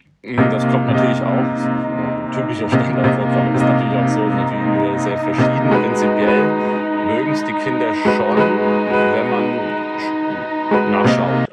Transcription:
0.38 upright piano C3 A#3 D#5, string section D#4, synth texture A#5
0.88 upright piano C3 A#3
0.94 upright piano D#5
2.72 upright piano C3 A#3 D#5
3.04 upright piano C3 A#3 D#5
3.54 upright piano C3 A#3
3.60 upright piano D#5
5.38 upright piano C3 A#3 D#5
5.71 upright piano G#3 F#4 B4
6.21 upright piano G#3 F#4
6.27 upright piano B4
8.05 upright piano G#3 F#4 B4
8.37 upright piano G#3 F#4 B4
8.87 upright piano G#3 F#4
8.93 upright piano B4
10.71 upright piano G#3 F#4 B4
11.04 upright piano C3 A#3 D#5, harp A#3, string section D#4

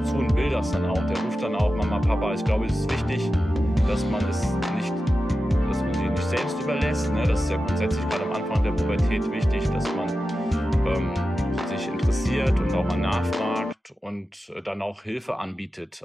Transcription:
Already playing: slap bass D2, analog polysynth F3 A#3 C4 D4 A4, ambient pad A#3 D5 A5 C6
0.08 closed hi-hat
0.28 analog polysynth F3 A3 C4 D4 A4, ambient pad F4, kick, closed hi-hat
0.73 slap bass F2, closed hi-hat
0.95 slap bass D2, closed hi-hat
1.16 clap, closed hi-hat
1.39 closed hi-hat
1.60 kick, closed hi-hat
1.82 slap bass D2, closed hi-hat
2.02 analog polysynth F3 A3 A#3 D4 G4, ambient pad G4 F5 A5 A#5, kick, closed hi-hat
2.47 kick, clap, closed hi-hat
2.69 slap bass G1, closed hi-hat
2.90 slap bass D2, clap, closed hi-hat, high tom
3.13 closed hi-hat, high tom
3.34 slap bass D2, closed hi-hat, mid tom
3.56 closed hi-hat, mid tom
3.76 slap bass C2, analog polysynth F3 A#3 C4 D4 G4, ambient pad F4 D5 A#5 C6, kick, closed hi-hat, crash, cabasa
4.00 cabasa
4.20 slap bass F2, closed hi-hat
4.43 slap bass C2, closed hi-hat, cabasa
4.64 clap, closed hi-hat, cabasa
4.86 closed hi-hat, cabasa
5.07 kick, closed hi-hat
5.30 slap bass C2, closed hi-hat, cabasa
5.50 analog polysynth F3 A#3 C4 D4 A4, ambient pad A#3 A5, kick, closed hi-hat, cabasa
5.73 cabasa
5.94 slap bass D2, closed hi-hat
6.17 slap bass F2, closed hi-hat, cabasa
6.38 clap, closed hi-hat, cabasa
6.61 closed hi-hat, cabasa
6.82 slap bass D2, closed hi-hat
7.04 closed hi-hat, cabasa
7.23 analog polysynth F3 A3 C4 D4 A4, ambient pad F4 C6, kick, closed hi-hat, cabasa
7.48 cabasa
7.69 slap bass F2, closed hi-hat
7.91 slap bass D2, closed hi-hat, cabasa
8.12 clap, closed hi-hat, cabasa
8.34 closed hi-hat, cabasa
8.55 kick, closed hi-hat
8.78 slap bass D2, closed hi-hat, cabasa
8.97 analog polysynth F3 A3 A#3 D4 G4, ambient pad G4 F5 A5 A#5, kick, closed hi-hat, cabasa
9.21 cabasa
9.42 kick, closed hi-hat
9.65 slap bass G1, closed hi-hat, cabasa
9.86 clap, closed hi-hat, cabasa
10.08 closed hi-hat, cabasa
10.29 closed hi-hat
10.51 slap bass D2, closed hi-hat, cabasa
10.71 slap bass C2, analog polysynth F3 A#3 C4 D4 G4, ambient pad F4 D5 C6, kick, closed hi-hat, cabasa
10.95 cabasa
11.16 slap bass F2, closed hi-hat
11.38 slap bass C2, closed hi-hat, cabasa
11.59 clap, closed hi-hat, cabasa
11.82 closed hi-hat, cabasa
12.03 kick, closed hi-hat
12.25 slap bass C2, closed hi-hat, cabasa
12.45 analog polysynth F3 A#3 C4 D4 A4, ambient pad A#3 D5 A5, kick, closed hi-hat, cabasa
12.69 cabasa
12.90 slap bass D2, closed hi-hat
13.12 slap bass F2, closed hi-hat, cabasa
13.34 clap, closed hi-hat, cabasa
13.56 closed hi-hat, cabasa

